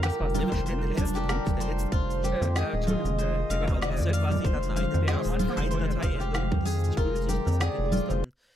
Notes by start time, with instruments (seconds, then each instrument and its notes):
Already playing: analog synth bass F2, ambient pad D3 G3 F4 A#4, guzheng F4 C5 D5 F5, soft synth lead A#4
0.03 guzheng G4, snare, shaker
0.21 analog synth bass F1
0.34 guzheng F4, high conga, low conga, shaker
0.52 analog synth bass F1, guzheng C5, kick, low conga, shaker
0.66 guzheng C5, shaker
0.97 analog synth bass F1, guzheng D4, kick, low conga, shaker
1.15 guzheng G4, shaker
1.29 guzheng A#4, snare, shaker
1.46 analog synth bass F1, kick, high bongo, high conga, low conga, shaker
1.60 guzheng C5, shaker
1.79 shaker
1.91 analog synth bass F1, ambient pad D#3, guzheng F4, soft synth lead C5, kick, shaker
2.08 ambient pad G#3, shaker
2.24 guzheng G4, high bongo, high conga, shaker
2.41 analog synth bass F2, low conga, shaker
2.55 guzheng G#4, soft synth lead D#5, snare, shaker
2.73 analog synth bass D#1
2.87 guzheng F4, high conga, low conga, shaker
3.04 analog synth bass F1, low conga, shaker
3.18 guzheng C5, soft synth lead D#5, shaker
3.50 analog synth bass F1, guzheng F5, high conga, shaker
3.68 kick, shaker
3.81 soft synth lead D5, guzheng D#5, snare, shaker
3.89 soft synth lead D#5
3.97 analog synth bass F2, soft synth lead D5, high bongo
4.06 ambient pad C5
4.13 guzheng F5, shaker
4.31 low conga, shaker
4.44 analog synth bass F1, soft synth lead C5, guzheng C5, kick, shaker
4.63 shaker
4.76 guzheng F5, high bongo, high conga, shaker
4.94 analog synth bass F2, low conga, shaker
5.07 guzheng G#4, snare, shaker
5.25 analog synth bass D#1
5.39 guzheng F4, high conga, low conga, shaker
5.57 analog synth bass F1, guzheng C5, low conga, shaker
5.71 guzheng C5, shaker
6.02 analog synth bass F1, guzheng F5, kick, shaker
6.20 guzheng G4, shaker
6.34 guzheng F5, snare, shaker
6.51 analog synth bass F2, kick, high bongo, high conga, low conga
6.65 guzheng G#4, shaker
6.84 shaker
6.97 analog synth bass F1, ambient pad D3, guzheng F4, soft synth lead A#4, kick, shaker
7.16 shaker
7.29 guzheng G4, ambient pad A#4, high bongo, high conga, shaker
7.47 analog synth bass F2, low conga, shaker
7.55 ambient pad F4
7.60 guzheng G#4, soft synth lead D5, snare, shaker
7.79 analog synth bass F1
7.92 guzheng F4, high conga, low conga, shaker
8.09 analog synth bass F1, soft synth lead C5, low conga, shaker